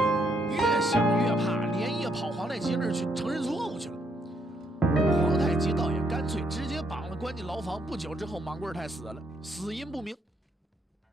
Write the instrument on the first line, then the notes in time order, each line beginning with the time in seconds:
grand piano
Already playing: G#2 D#3 G#3 C4 G4 G#4 C5 G5 G#5 C6
0.59 A#4 A#5
0.92 A#2 F3 G#3 D4 G#5
0.97 G#4
2.61 F3 C4
4.82 D#2
4.90 D3
4.96 G3 D#5
5.07 F4